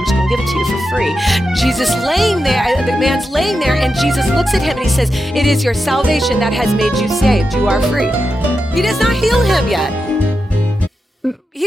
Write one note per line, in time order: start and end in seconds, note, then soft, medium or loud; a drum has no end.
0.06 0.36 C2 medium
0.06 0.18 C3 medium
0.06 0.18 G3 medium
0.06 0.18 A#3 medium
0.06 0.18 E4 medium
0.06 0.18 G4 medium
0.06 0.25 A#5 medium
0.27 0.38 C6 loud
0.37 0.67 C#2 medium
0.37 0.54 C#3 medium
0.37 0.55 F3 medium
0.37 0.55 A#3 medium
0.37 0.54 F4 medium
0.37 0.53 G4 medium
0.37 0.55 C#6 loud
0.55 0.67 A#3 soft
0.55 0.67 F4 medium
0.55 0.67 G4 medium
0.55 0.68 C6 loud
0.67 0.96 F2 medium
0.67 0.78 C#3 medium
0.67 0.78 F3 medium
0.67 0.78 A#3 medium
0.67 0.79 F4 medium
0.67 0.79 G4 medium
0.67 0.85 B5 medium
0.86 0.98 A5 medium
0.96 1.26 G2 medium
0.96 1.16 C#3 medium
0.96 1.16 F3 medium
0.96 1.16 A#3 medium
0.96 1.16 F4 medium
0.96 1.17 G4 medium
0.96 1.15 A#5 loud
1.16 1.27 G#5 medium
1.26 1.55 F2 loud
1.26 1.37 C#3 medium
1.26 1.37 F3 medium
1.26 1.37 A#3 loud
1.26 1.37 F4 medium
1.26 1.38 G4 medium
1.30 1.46 G5 medium
1.47 1.58 F#5 loud
1.56 1.73 C2 medium
1.56 1.74 C3 medium
1.56 1.74 F3 medium
1.56 1.74 A#3 medium
1.56 1.74 F4 medium
1.56 1.74 G4 medium
1.56 1.77 C5 medium
1.60 1.76 F5 medium
1.74 1.87 A#3 soft
1.74 1.87 F4 medium
1.74 1.87 G4 medium
1.74 muted upright bass stroke soft
1.78 1.88 D#5 medium
1.86 2.03 A#1 medium
1.86 1.98 C3 medium
1.86 1.98 F3 medium
1.86 1.98 A#3 medium
1.86 1.99 F4 medium
1.86 1.98 G4 loud
1.86 1.98 C5 medium
1.86 2.05 F5 medium
2.04 2.17 G5 loud
2.04 muted upright bass stroke soft
2.16 2.45 F2 medium
2.16 2.36 C3 medium
2.16 2.36 F3 medium
2.16 2.36 A#3 medium
2.16 2.37 F4 medium
2.16 2.36 G4 medium
2.16 2.37 C5 medium
2.16 2.34 F5 medium
2.36 2.47 G5 loud
2.46 2.63 G2 medium
2.46 2.58 C3 medium
2.46 2.58 F3 medium
2.46 2.58 A#3 medium
2.46 2.58 F4 medium
2.46 2.58 G4 medium
2.46 2.57 C5 loud
2.46 2.64 G#5 medium
2.63 2.76 A#5 loud
2.63 muted upright bass stroke soft
2.75 3.04 F2 medium
2.75 2.94 F3 medium
2.75 2.94 C4 medium
2.75 2.94 D#4 medium
2.75 2.93 G#4 medium
2.75 3.21 G#5 medium
2.94 3.05 C4 soft
2.94 3.05 D#4 medium
2.94 3.06 G#4 medium
3.05 3.22 E2 loud
3.05 3.16 F3 medium
3.05 3.17 C4 medium
3.05 3.17 D#4 medium
3.05 3.17 G#4 medium
3.23 muted upright bass stroke soft
3.35 3.64 D#2 medium
3.35 3.55 F3 medium
3.35 3.56 C4 medium
3.35 3.56 D#4 medium
3.35 3.56 G#4 medium
3.35 3.53 G5 medium
3.53 3.65 C5 medium
3.65 3.94 C#2 loud
3.65 3.76 F3 medium
3.65 3.76 C4 medium
3.65 3.77 D#4 medium
3.65 3.77 G#4 loud
3.65 3.83 D#5 medium
3.84 3.95 G5 loud
3.94 4.24 C2 medium
3.94 4.13 C3 medium
3.94 4.13 F3 medium
3.94 4.13 A#3 medium
3.94 4.13 F4 medium
3.94 4.13 G4 medium
3.94 4.15 C5 medium
3.94 4.13 F5 medium
4.15 4.26 A#3 medium
4.15 4.26 F4 medium
4.15 4.26 G4 medium
4.15 4.26 G5 loud
4.24 4.53 G#1 loud
4.24 4.36 C3 medium
4.24 4.36 F3 medium
4.24 4.36 A#3 medium
4.24 4.36 F4 medium
4.24 4.37 G4 medium
4.24 4.36 C5 medium
4.29 4.44 F5 medium
4.47 4.57 G#5 loud
4.53 4.70 A#1 medium
4.53 4.74 C3 medium
4.53 4.74 F3 medium
4.53 4.74 A#3 medium
4.53 4.74 F4 medium
4.53 4.74 G4 medium
4.53 4.74 C5 medium
4.59 4.74 G5 medium
4.72 4.82 C5 medium
4.72 muted upright bass stroke soft
4.84 5.13 C2 loud
4.84 4.95 C3 medium
4.84 4.95 F3 medium
4.84 4.95 A#3 loud
4.84 4.95 F4 loud
4.84 4.96 G4 medium
4.84 4.95 C5 medium
5.12 5.42 F2 medium
5.12 5.30 F3 medium
5.12 5.31 C4 medium
5.12 5.31 D#4 medium
5.12 5.29 G#4 medium
5.31 5.43 C4 soft
5.31 5.43 D#4 soft
5.31 5.43 G#4 medium
5.43 5.72 G#2 medium
5.43 5.54 F3 medium
5.43 5.55 C4 medium
5.43 5.55 D#4 medium
5.43 5.55 G#4 medium
5.73 6.02 F2 medium
5.73 5.93 F3 medium
5.73 5.93 C4 medium
5.73 5.94 D#4 medium
5.73 5.94 G#4 medium
5.91 6.04 G4 medium
6.03 6.31 D#2 medium
6.03 6.14 F3 medium
6.03 6.14 C4 medium
6.03 6.15 D#4 medium
6.03 6.14 G#4 medium
6.03 6.21 A#4 medium
6.22 6.33 B4 medium
6.31 6.61 C#2 medium
6.31 6.49 C#3 medium
6.31 6.49 G#3 medium
6.31 6.50 C#4 medium
6.31 6.50 F4 medium
6.31 6.49 G#4 medium
6.31 6.50 C5 medium
6.51 6.62 C#4 soft
6.51 6.64 D#4 soft
6.51 6.61 F4 medium
6.51 6.62 G#4 medium
6.62 6.92 C2 medium
6.62 6.73 C#3 medium
6.62 6.73 G#3 medium
6.62 6.74 C#4 medium
6.62 6.73 F4 loud
6.62 6.74 G#4 medium
6.62 6.81 G#4 medium
6.81 6.93 C#5 loud
6.92 7.09 A#1 medium
6.92 7.12 C#3 medium
6.92 7.11 G#3 medium
6.92 7.12 C#4 medium
6.92 7.12 F4 medium
6.92 7.12 G#4 medium
6.92 7.04 C5 medium
7.09 7.21 F4 medium
7.09 muted upright bass stroke soft
7.21 7.51 G#1 loud
7.21 7.33 C#3 medium
7.21 7.33 G#3 medium
7.21 7.33 C#4 medium
7.21 7.33 F4 medium
7.21 7.39 G4 medium
7.21 7.33 G#4 medium
7.40 7.52 A#4 medium
7.51 7.80 G1 medium
7.51 7.69 D3 medium
7.51 7.69 F3 medium
7.51 7.70 B3 medium
7.51 7.69 D4 medium
7.51 7.68 G4 medium
7.51 7.70 B4 medium
7.69 7.81 B3 soft
7.69 7.81 D4 medium
7.69 7.81 G4 medium
7.69 7.83 C5 loud
7.80 8.10 A1 medium
7.80 7.92 D3 medium
7.80 7.93 F3 medium
7.80 7.93 B3 medium
7.80 7.93 D4 medium
7.80 7.93 G4 medium
7.80 7.99 D5 medium
8.00 8.12 E5 medium
8.10 8.40 B1 medium
8.10 8.32 D3 medium
8.10 8.32 F3 medium
8.10 8.32 B3 medium
8.10 8.32 D4 medium
8.10 8.32 G4 medium
8.10 8.30 F5 loud
8.31 8.42 A4 medium
8.40 8.70 D2 medium
8.40 8.53 D3 medium
8.40 8.53 F3 medium
8.40 8.54 B3 loud
8.40 8.54 G4 medium
8.40 8.58 D5 medium
8.44 8.54 D4 medium
8.58 8.72 F5 medium
8.71 9.00 C2 medium
8.71 8.89 C3 medium
8.71 8.89 G3 medium
8.71 8.89 C4 medium
8.71 8.89 E4 medium
8.71 8.88 G4 medium
8.71 8.89 E5 medium
8.89 9.00 C4 medium
8.89 9.00 E4 medium
8.89 9.00 G4 medium
8.89 9.02 C#5 loud
9.01 9.31 A#1 medium
9.01 9.12 C3 medium
9.01 9.12 G3 medium
9.01 9.12 C4 medium
9.01 9.12 E4 medium
9.01 9.12 G4 medium
9.01 9.19 C5 medium
9.22 9.34 A#4 medium
9.30 9.60 C2 medium
9.30 9.50 C3 medium
9.30 9.50 G3 medium
9.30 9.50 C4 medium
9.30 9.50 E4 medium
9.30 9.50 G4 medium
9.34 9.49 C5 medium
9.49 9.60 C#5 loud
9.59 9.89 E2 loud
9.59 9.71 C3 medium
9.59 9.71 G3 medium
9.59 9.71 C4 medium
9.59 9.71 E4 medium
9.59 9.71 G4 loud
9.59 9.78 A#4 medium
9.77 9.88 G4 medium
9.88 10.07 F2 medium
9.88 10.07 F3 medium
9.88 10.07 C4 medium
9.88 10.06 D#4 medium
9.88 10.45 G#4 medium
9.88 10.05 G#4 medium
10.07 10.20 C4 medium
10.07 10.20 D#4 medium
10.07 10.19 G#4 medium
10.07 muted upright bass stroke soft
10.20 10.49 G2 medium
10.20 10.31 F3 medium
10.20 10.31 C4 medium
10.20 10.32 D#4 medium
10.20 10.31 G#4 medium
10.50 10.79 G#2 medium
10.50 10.70 F3 medium
10.50 10.70 C4 medium
10.50 10.70 D#4 medium
10.50 10.70 G#4 medium
10.80 10.88 F2 medium
10.80 10.88 F3 medium
10.80 10.88 C4 medium
10.80 10.88 D#4 medium
10.80 10.88 G#4 loud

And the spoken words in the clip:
just going to give it to you for free. Jesus laying there, uh, the man's laying there, and Jesus looks at him and he says, It is your salvation that has made you saved. You are free. He does not heal him yet. He